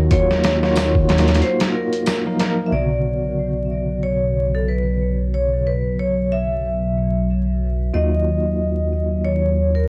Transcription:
0.00 1.07 D#2 loud
0.00 2.70 F#3 medium
0.00 0.12 A#3 medium
0.00 0.12 D#4 medium
0.00 0.11 F4 loud
0.00 0.13 F#4 loud
0.11 0.58 A#3 medium
0.11 0.58 D#4 medium
0.11 0.58 F4 medium
0.11 0.59 F#4 medium
0.11 1.38 C#5 loud
0.11 kick loud
0.11 closed hi-hat medium
0.31 snare soft
0.44 snare loud
0.44 closed hi-hat medium
0.63 1.06 A#3 medium
0.63 1.06 D#4 medium
0.63 1.06 F4 loud
0.63 1.06 F#4 loud
0.63 snare soft
0.76 snare loud
0.76 closed hi-hat medium
0.76 tambourine medium
0.95 kick loud
1.08 1.42 D#2 loud
1.08 2.22 A#3 medium
1.08 2.22 D#4 medium
1.08 2.21 F4 medium
1.08 2.23 F#4 loud
1.08 snare medium
1.08 closed hi-hat medium
1.18 snare medium
1.18 closed hi-hat medium
1.28 snare medium
1.28 closed hi-hat medium
1.34 snare medium
1.34 closed hi-hat medium
1.42 1.57 C5 loud
1.42 closed hi-hat medium
1.60 snare loud
1.60 closed hi-hat medium
1.74 2.35 A#4 medium
1.93 closed hi-hat medium
2.06 snare loud
2.06 closed hi-hat medium
2.06 tambourine medium
2.26 2.36 F3 medium
2.26 2.36 A#3 medium
2.26 2.37 D#4 medium
2.26 2.37 A#4 medium
2.40 2.69 F3 medium
2.40 2.69 A#3 medium
2.40 2.69 D#4 medium
2.40 2.69 A#4 medium
2.40 snare medium
2.40 closed hi-hat medium
2.67 2.72 E5 medium
2.71 7.91 B1 medium
2.71 7.91 C#3 medium
2.71 7.90 D3 medium
2.71 9.88 F#3 medium
2.71 7.91 B3 medium
2.71 7.91 F#4 medium
2.71 3.99 D5 medium
4.03 4.55 C#5 medium
4.55 4.68 A4 medium
4.68 5.16 B4 medium
5.34 5.67 C#5 medium
5.67 5.96 B4 medium
5.99 6.32 C#5 medium
6.32 7.25 E5 medium
7.93 9.88 D#2 medium
7.93 9.88 A#3 medium
7.93 9.88 D#4 medium
7.93 9.88 F4 medium
7.93 9.88 F#4 medium
7.93 9.28 D#5 medium
9.24 9.77 C#5 medium
9.75 9.88 A#4 medium

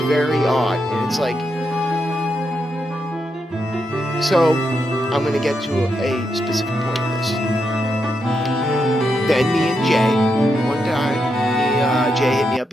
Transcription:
0.00 0.30 C3 medium
0.00 0.12 G4 medium
0.00 1.06 A4 medium
0.00 0.27 C6 medium
0.10 0.31 A4 medium
0.30 0.89 B2 medium
0.30 0.51 G4 medium
0.30 0.71 G5 medium
0.49 0.68 F4 medium
0.69 0.77 E4 medium
0.69 1.10 A5 medium
0.90 1.10 A2 medium
0.90 1.11 D4 medium
1.09 3.07 E3 medium
1.09 1.50 B3 medium
1.09 3.07 G#4 medium
1.09 3.07 G#5 medium
1.50 1.72 C4 medium
1.70 1.92 D4 medium
1.91 2.12 E4 medium
2.11 2.30 D4 soft
2.30 2.52 C4 medium
2.51 2.70 B3 medium
2.70 2.90 C4 medium
2.90 2.98 D4 medium
3.11 3.31 E4 medium
3.33 3.41 F4 medium
3.51 3.89 A2 medium
3.51 3.60 E4 medium
3.51 5.14 E5 medium
3.72 3.80 F4 medium
3.91 4.33 D3 medium
3.91 3.99 G4 medium
4.12 4.31 F4 medium
4.31 4.72 C3 medium
4.31 4.40 E4 medium
4.52 4.73 D4 medium
4.71 5.10 B2 medium
4.71 4.93 E4 medium
4.91 5.13 G4 medium
5.11 5.69 A2 medium
5.11 5.30 F4 medium
5.11 5.91 D5 medium
5.31 5.50 E4 medium
5.50 5.58 D4 medium
5.71 5.90 G2 medium
5.71 5.89 F4 medium
5.90 6.51 G#2 medium
5.90 5.98 E4 medium
5.90 8.20 E5 medium
6.10 6.18 D4 medium
6.29 6.50 F4 medium
6.49 6.68 A2 medium
6.49 6.66 E4 medium
6.67 7.28 B2 medium
6.67 7.07 D4 medium
7.06 7.25 E4 medium
7.26 7.47 G#2 medium
7.26 7.45 F4 medium
7.44 8.23 A2 medium
7.44 7.63 E4 medium
7.63 7.82 D4 medium
7.83 7.91 C4 medium
8.03 8.11 D4 medium
8.22 8.44 B2 medium
8.22 8.98 B3 medium
8.22 8.64 E4 medium
8.22 9.02 G5 medium
8.43 8.62 C3 medium
8.62 8.83 D3 medium
8.62 9.02 A4 medium
8.82 9.03 C3 medium
9.00 9.20 B2 medium
9.00 9.75 G3 medium
9.00 9.38 G4 medium
9.00 9.78 B5 medium
9.21 9.28 A2 medium
9.39 9.47 B2 medium
9.39 9.76 F#4 medium
9.59 9.66 D3 medium
9.76 9.96 C3 medium
9.76 10.55 A3 medium
9.76 10.34 E4 medium
9.76 10.15 A5 medium
9.98 10.16 B2 medium
10.16 10.35 A2 medium
10.16 10.54 G5 medium
10.36 10.57 C3 medium
10.36 10.57 D4 medium
10.54 10.74 B2 medium
10.54 12.57 B3 medium
10.54 11.14 D#4 medium
10.54 11.31 F#5 medium
10.75 10.96 A2 medium
10.94 11.15 C3 medium
11.13 11.33 B2 medium
11.13 11.32 E4 medium
11.33 11.74 A2 medium
11.33 11.90 F#4 loud
11.33 12.12 A5 medium
11.73 11.94 B2 medium
11.91 12.11 C3 medium
11.91 12.11 D#4 medium
12.11 12.33 B2 medium
12.11 12.57 E4 medium
12.11 12.57 G5 medium
12.31 12.53 A2 medium
12.52 12.57 G2 medium

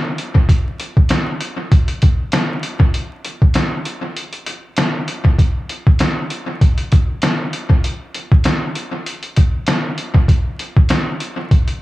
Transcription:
0.18 closed hi-hat medium
0.35 kick medium
0.49 kick loud
0.49 closed hi-hat medium
0.80 closed hi-hat medium
0.97 kick medium
1.09 snare loud
1.09 snare medium
1.09 closed hi-hat medium
1.41 closed hi-hat medium
1.72 kick loud
1.72 closed hi-hat medium
1.88 closed hi-hat medium
2.02 kick medium
2.02 closed hi-hat medium
2.32 snare loud
2.32 snare medium
2.32 closed hi-hat loud
2.63 closed hi-hat medium
2.80 kick medium
2.94 closed hi-hat medium
3.25 closed hi-hat medium
3.42 kick loud
3.54 snare loud
3.54 snare medium
3.54 closed hi-hat medium
3.85 closed hi-hat medium
4.17 closed hi-hat medium
4.33 closed hi-hat medium
4.46 closed hi-hat medium
4.77 snare loud
4.77 snare medium
4.77 closed hi-hat loud
5.08 closed hi-hat medium
5.25 kick medium
5.38 kick loud
5.38 closed hi-hat medium
5.69 closed hi-hat medium
5.87 kick loud
5.99 snare loud
5.99 snare medium
5.99 closed hi-hat medium
6.30 closed hi-hat medium
6.61 kick loud
6.61 closed hi-hat medium
6.78 closed hi-hat medium
6.92 kick medium
6.92 closed hi-hat medium
7.22 snare loud
7.22 snare medium
7.22 closed hi-hat loud
7.53 closed hi-hat medium
7.70 kick loud
7.84 closed hi-hat medium
8.15 closed hi-hat medium
8.32 kick loud
8.44 snare loud
8.44 snare medium
8.44 closed hi-hat medium
8.75 closed hi-hat medium
9.06 closed hi-hat medium
9.23 closed hi-hat medium
9.36 kick medium
9.36 closed hi-hat medium
9.67 snare loud
9.67 snare medium
9.67 closed hi-hat loud
9.98 closed hi-hat medium
10.15 kick medium
10.28 kick loud
10.28 closed hi-hat medium
10.59 closed hi-hat medium
10.76 kick loud
10.89 snare loud
10.89 snare medium
10.89 closed hi-hat medium
11.20 closed hi-hat medium
11.51 kick loud
11.51 closed hi-hat medium
11.68 closed hi-hat medium

